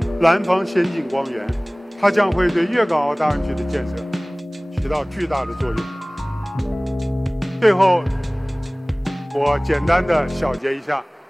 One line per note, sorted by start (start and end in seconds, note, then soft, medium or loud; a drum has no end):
0.00 2.01 A#3 medium
0.00 2.02 F4 medium
0.00 2.04 G#4 medium
0.00 kick loud
0.00 closed hi-hat medium
0.05 2.05 B4 medium
0.05 2.06 D5 medium
0.29 closed hi-hat soft
0.44 closed hi-hat medium
0.68 closed hi-hat soft
0.84 snare loud
0.84 closed hi-hat medium
1.10 closed hi-hat soft
1.25 closed hi-hat medium
1.49 kick medium
1.49 closed hi-hat soft
1.66 closed hi-hat medium
1.91 closed hi-hat soft
2.06 3.30 A#3 medium
2.06 3.30 F4 soft
2.06 3.31 G#4 soft
2.06 closed hi-hat medium
2.10 3.32 B4 soft
2.10 3.32 D5 medium
2.32 kick medium
2.32 closed hi-hat soft
2.49 snare loud
2.49 closed hi-hat medium
2.73 snare soft
2.73 closed hi-hat soft
2.89 closed hi-hat medium
3.17 closed hi-hat soft
3.25 6.11 F3 medium
3.25 6.13 C#4 medium
3.30 3.93 C#2 loud
3.30 6.14 F4 medium
3.30 6.15 C5 medium
3.30 kick loud
3.30 closed hi-hat medium
3.30 maracas medium
3.36 6.17 D#5 medium
3.58 closed hi-hat soft
3.71 closed hi-hat medium
3.71 maracas soft
3.97 closed hi-hat soft
4.13 snare loud
4.13 closed hi-hat medium
4.13 maracas medium
4.39 closed hi-hat soft
4.53 closed hi-hat medium
4.53 maracas soft
4.78 5.56 C2 medium
4.78 kick medium
4.82 closed hi-hat soft
4.95 closed hi-hat medium
4.95 maracas medium
5.20 closed hi-hat soft
5.34 5.60 D#6 medium
5.34 closed hi-hat medium
5.34 maracas soft
5.61 5.75 A#1 medium
5.61 5.77 F6 medium
5.61 kick medium
5.61 closed hi-hat soft
5.76 6.00 C#6 medium
5.76 snare loud
5.76 closed hi-hat medium
5.76 maracas medium
6.01 6.17 C6 medium
6.01 closed hi-hat soft
6.17 6.41 G#1 medium
6.17 6.43 A#5 medium
6.17 closed hi-hat medium
6.17 maracas soft
6.43 6.82 G#5 medium
6.43 closed hi-hat soft
6.55 9.82 C3 medium
6.55 9.83 C4 medium
6.59 7.21 C2 loud
6.59 9.84 G#4 medium
6.59 9.86 A#4 medium
6.59 kick loud
6.59 closed hi-hat medium
6.59 maracas medium
6.65 6.70 D5 medium
6.72 9.90 E5 medium
6.86 closed hi-hat soft
7.00 closed hi-hat medium
7.00 maracas soft
7.26 kick medium
7.26 closed hi-hat soft
7.42 snare loud
7.42 closed hi-hat medium
7.42 maracas medium
7.68 closed hi-hat soft
7.81 closed hi-hat medium
7.81 maracas soft
8.06 8.22 G#1 medium
8.06 kick medium
8.10 closed hi-hat soft
8.23 8.61 G1 loud
8.23 closed hi-hat medium
8.23 maracas medium
8.49 closed hi-hat soft
8.63 closed hi-hat medium
8.63 maracas soft
8.89 kick medium
8.89 closed hi-hat soft
9.05 9.29 G5 medium
9.05 snare loud
9.05 closed hi-hat medium
9.05 maracas medium
9.30 9.46 G#5 medium
9.30 closed hi-hat soft
9.46 9.84 C2 medium
9.46 9.71 A#5 medium
9.46 closed hi-hat medium
9.46 maracas soft
9.73 10.11 C6 medium
9.73 closed hi-hat medium
9.82 10.58 F3 medium
9.82 10.58 F4 medium
9.87 10.50 F1 loud
9.87 9.96 G4 medium
9.87 10.58 C5 medium
9.87 kick loud
9.87 closed hi-hat medium
9.87 maracas medium
9.93 10.58 G#4 medium
9.93 10.58 D#5 medium
10.14 closed hi-hat soft
10.28 closed hi-hat medium
10.28 maracas soft
10.54 closed hi-hat medium